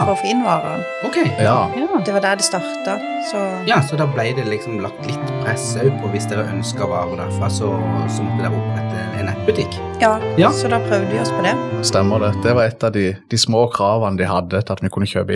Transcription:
Already playing: violin A4
0.01 violin G5
0.44 violin F5
0.64 violin C5 E5
1.08 violin B4
1.29 violin A4 F5
1.50 violin G4 G5
1.73 violin C5
1.94 violin F4 D5
2.36 violin E4 E5
2.59 violin D4
2.80 violin C4
3.02 violin D4 F5
3.24 violin E4 E5
3.48 violin A4
3.69 violin G#4
3.89 violin B4 D5
4.11 violin A4 C5
4.34 violin G4
4.56 violin F4
4.78 violin E4
4.99 cello D3, violin F4 D5
5.21 cello C3
5.65 cello A#2
5.86 cello A2, violin D4 F5
5.94 violin G5
6.00 violin F5
6.31 violin E5
6.51 cello A#2, violin D5
6.73 cello C3, violin C4 C5
6.95 cello F2
7.17 cello G2, violin A#4
7.61 cello A2, violin C#4 A4
7.82 violin G4
8.04 violin D4 F4
8.25 cello A#2, violin G4
8.47 cello A2, violin E4 A4
8.69 violin D5
8.91 violin C#5
9.13 cello G2, violin E5
9.33 cello F2, violin F4 D5
9.56 violin C5
9.77 violin G4 A#4
9.99 violin A4
10.20 cello A2, viola A4, violin C5
10.41 viola G4
10.85 viola F4
11.06 cello C3, viola E4
11.49 cello B2
11.70 cello A2, viola F4
11.91 cello G2, viola G4, violin B4
12.13 viola C4
12.34 cello F2, viola D4

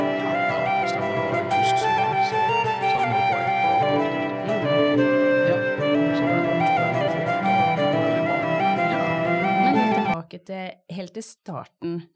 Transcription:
Already playing: pipe organ C3 G3
0.00 lute E3, recorder E5
0.32 lute F3, recorder F5
0.49 lute E3, recorder E5
0.65 lute G3, recorder G5
0.82 lute F3, recorder F5
0.98 lute E3, recorder E5
1.16 lute E3
1.32 lute F3, recorder F5
1.49 lute G3, recorder G5
1.62 lute A3
1.66 lute G3
1.81 lute A3, recorder A5
1.97 pipe organ C3 G3, lute G3, recorder G5
2.04 recorder A5
2.11 lute G3, recorder G5
2.32 lute A3, recorder A5
2.48 lute A#3, recorder A#5
2.64 lute A3, recorder A5
2.81 lute G3, recorder G5
2.98 lute G3, recorder G5
3.04 recorder F5
3.11 lute G3, recorder G5
3.31 lute F3, recorder F5
3.47 lute G3, recorder G5
3.63 lute E3
3.80 lute D3, recorder D5
3.96 lute E3, recorder E5
4.47 lute E3, recorder E5
4.62 lute D3, recorder D5
4.78 lute D3
4.94 lute C3, recorder C5
5.77 viola da gamba D3, lute D3, recorder D5
5.95 pipe organ C3 G3, lute E3, viola da gamba E3, recorder E5
6.10 lute E3
6.23 lute G3, recorder F5
6.28 viola da gamba F3, lute F3
6.44 viola da gamba E3, lute E3, recorder E5
6.50 viola da gamba F3
6.57 viola da gamba E3, lute G3, recorder G5
6.77 lute F3, recorder F5
6.93 viola da gamba E3, lute E3, recorder E5
7.01 recorder D5
7.06 viola da gamba E3, lute E3, recorder E5
7.26 lute F3, recorder F5
7.42 viola da gamba G3, lute G3, recorder G5
7.59 lute E3, viola da gamba E3
7.77 lute D3, viola da gamba D3, recorder D5
7.93 lute E3, viola da gamba E3, recorder E5
8.26 recorder F5
8.43 lute E3, viola da gamba E3, recorder E5
8.59 lute G3, viola da gamba G3, recorder G5
8.76 lute F3, viola da gamba F3, recorder F5
8.92 lute E3, viola da gamba E3, recorder E5
9.10 lute E3
9.25 lute F3, viola da gamba F3, recorder F5
9.41 lute G3, viola da gamba G3, recorder G5
9.58 viola da gamba G3
9.73 lute A3, viola da gamba A3, recorder A5
9.91 pipe organ C3 G3, viola da gamba G3, lute G3, recorder G5
9.98 recorder A5
10.04 viola da gamba G3, lute G3, recorder G5

